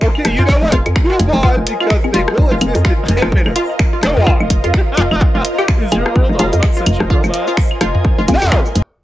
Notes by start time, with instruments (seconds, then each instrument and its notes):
Already playing: ambient pad F4 A#4 D#5 G#5, synth texture C5
0.01 synth pluck F4, finger snap, kick
0.15 claves
0.25 fm bass F1, cross-stick, closed hi-hat, claves
0.39 synth pluck F4, mid tom
0.49 kick
0.62 fm bass F1
0.72 fm bass F1, synth stab C4 F4 G#4, synth pluck F4, kick, closed hi-hat
0.86 fm bass F2, closed hi-hat, claves
0.96 finger snap, kick, claves
1.10 synth pluck F4
1.19 fm bass F1, closed hi-hat, mid tom
1.33 fm bass F1
1.43 synth pluck F4, kick, claves
1.57 fm bass F1
1.67 closed hi-hat
1.80 synth pluck F4, claves
1.90 finger snap, kick
2.04 synth stab C4 F4 G#4, claves
2.14 fm bass F1, synth pluck F4, closed hi-hat
2.28 cross-stick
2.38 kick
2.51 fm bass F1, synth pluck F4
2.61 fm bass F1, synth stab C4 F4 G#4, closed hi-hat, claves
2.75 fm bass F2, ambient pad F5, closed hi-hat
2.85 synth pluck F4, finger snap, kick
3.08 fm bass F1, closed hi-hat, mid tom
3.22 fm bass F1, synth pluck F4, cross-stick, claves
3.32 kick
3.46 fm bass F1, claves
3.56 synth pluck F4, closed hi-hat
3.79 finger snap, kick, claves
3.93 synth pluck F4
4.03 fm bass F1, cross-stick, closed hi-hat
4.17 mid tom
4.27 synth pluck F4, kick, claves
4.40 fm bass F1, claves
4.50 fm bass F1, kick, closed hi-hat
4.64 fm bass F2, synth pluck F4, closed hi-hat
4.74 finger snap, kick
4.97 fm bass F1, synth pluck F4, closed hi-hat, mid tom, claves
5.11 fm bass F1, claves
5.21 kick
5.35 fm bass F1, synth pluck F4
5.45 closed hi-hat
5.58 synth pluck G4, claves
5.68 synth pluck F4, finger snap, kick
5.92 fm bass F1, synth stab C4 F4 G#4, closed hi-hat, claves
6.06 synth pluck F4, cross-stick
6.16 kick
6.29 fm bass F1
6.39 fm bass F1, synth stab C4 F4 G#4, synth pluck F4, closed hi-hat, shaker
6.53 fm bass F2, ambient pad G#5, closed hi-hat, shaker
6.63 finger snap, kick, claves
6.77 synth pluck F4
6.86 fm bass F1, closed hi-hat, mid tom, claves, shaker
7.00 fm bass F1, cross-stick
7.10 synth pluck F4, kick
7.24 fm bass F1, claves, shaker
7.34 closed hi-hat
7.47 synth pluck F4, shaker
7.57 finger snap, kick
7.71 claves
7.81 fm bass F1, synth pluck F4, cross-stick, closed hi-hat, claves
7.95 mid tom
8.05 kick
8.18 fm bass F1, synth pluck F4
8.28 fm bass F1, synth stab C4 F4 G#4, kick, closed hi-hat, shaker
8.42 fm bass F2, closed hi-hat, claves, shaker
8.52 synth pluck F4, finger snap, kick, claves
8.66 shaker
8.75 fm bass F1, closed hi-hat, mid tom, shaker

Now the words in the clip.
Okay, you know what? Move on because they will exist in ten minutes. Go on. is your world all about sentient robots? No.